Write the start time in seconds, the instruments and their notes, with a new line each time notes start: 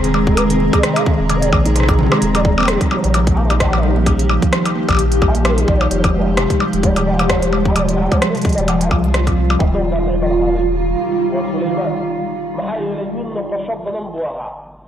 Already playing: sub bass D#1, ambient pad D#3 C4 G#4, synth texture A#5
0.04 kalimba D#3, closed hi-hat
0.14 kalimba G#3, percussion blips
0.27 kalimba C4, kick
0.37 kalimba G#3, closed hi-hat, percussion blips
0.50 kalimba C3, closed hi-hat
0.60 kalimba D#3
0.73 kalimba C3, kick, closed hi-hat, percussion blips
0.83 kalimba D#3, cross-stick, closed hi-hat
0.96 closed hi-hat, percussion blips
1.06 kalimba C4, kick
1.19 sub bass D#1
1.29 kalimba C3, closed hi-hat, percussion blips
1.42 kalimba D#3, closed hi-hat
1.53 sub bass A#1, kick, percussion blips
1.66 kalimba D#4, closed hi-hat
1.76 kalimba C3, cross-stick, closed hi-hat
1.80 cross-stick
1.83 cross-stick
1.89 kalimba D#3, kick, closed hi-hat, percussion blips
1.99 kalimba C3, mid tom
2.03 mid tom
2.06 mid tom
2.12 kalimba G#3, cross-stick, mid tom, percussion blips
2.14 mid tom
2.18 sub bass D#1, kalimba D#3, ambient pad F3 D#4 G4, closed hi-hat, mid tom
2.35 kalimba F3, closed hi-hat, percussion blips
2.45 kalimba G3, kick
2.58 kalimba A#3, percussion blips
2.60 percussion blips
2.63 percussion blips
2.65 kalimba G3, cross-stick, closed hi-hat, percussion blips
2.81 kalimba D#3, kick, closed hi-hat
2.91 kalimba F3, percussion blips
3.04 sub bass A#1, kalimba D#3, closed hi-hat
3.14 kalimba F3, closed hi-hat, percussion blips
3.27 kick, closed hi-hat
3.37 kalimba A#3
3.50 closed hi-hat, percussion blips
3.60 kalimba D#3, kick, cross-stick, closed hi-hat
3.73 kalimba F3, percussion blips
3.83 kalimba G3
3.96 kalimba A#3
4.06 kalimba G3, kick, closed hi-hat, percussion blips
4.19 kalimba D#3, closed hi-hat
4.29 kalimba F3, percussion blips
4.42 kalimba D#3, kick, closed hi-hat
4.53 kalimba F3, cross-stick, closed hi-hat
4.66 closed hi-hat, percussion blips
4.76 kalimba A#3
4.89 sub bass A#1, kick, closed hi-hat, percussion blips
4.91 percussion blips
4.93 percussion blips
4.95 percussion blips
4.97 kalimba D#3, closed hi-hat, percussion blips
5.12 kalimba F3, closed hi-hat
5.22 sub bass A#1, kalimba G3, kick, percussion blips
5.35 kalimba A#3, closed hi-hat
5.45 kalimba G3, cross-stick, closed hi-hat, percussion blips
5.58 kalimba D#3, closed hi-hat
5.68 sub bass A#1, kalimba F3, kick
5.81 kalimba D#3, percussion blips
5.91 sub bass F1, kalimba F3, closed hi-hat
6.04 kick, closed hi-hat, percussion blips
6.14 kalimba G#3
6.37 kalimba C3, cross-stick, closed hi-hat, percussion blips
6.50 kalimba F3, kick, closed hi-hat
6.60 kalimba G3, percussion blips
6.73 sub bass D#1, kalimba G#3, closed hi-hat
6.83 kalimba G3, kick, closed hi-hat
6.96 kalimba C3, closed hi-hat, percussion blips
7.06 kalimba F3
7.19 kalimba C3, closed hi-hat, percussion blips
7.29 kalimba F3, kick, cross-stick, closed hi-hat
7.42 closed hi-hat
7.53 kalimba G#3, percussion blips
7.65 kick
7.76 kalimba C3, ambient pad F4, closed hi-hat, percussion blips
7.89 kalimba F3, closed hi-hat
7.99 kalimba G3
8.12 kalimba G#3, kick, closed hi-hat, percussion blips
8.22 kalimba G3, cross-stick, closed hi-hat
8.35 kalimba C3, closed hi-hat
8.37 closed hi-hat
8.42 kalimba F3, kick, closed hi-hat
8.45 closed hi-hat
8.49 closed hi-hat
8.53 closed hi-hat
8.58 sub bass D#1, kalimba C3, closed hi-hat
8.68 kalimba F3, closed hi-hat, percussion blips
8.81 closed hi-hat
8.91 sub bass C2, kalimba F3, kick, percussion blips
9.04 kalimba G3, closed hi-hat
9.14 kalimba C3, cross-stick, closed hi-hat
9.27 kalimba C4, kick, closed hi-hat, percussion blips
9.37 sub bass C2
9.50 kalimba G3, percussion blips
9.60 sub bass D#1, ambient pad D#3 G3 F4, kalimba D#3, kick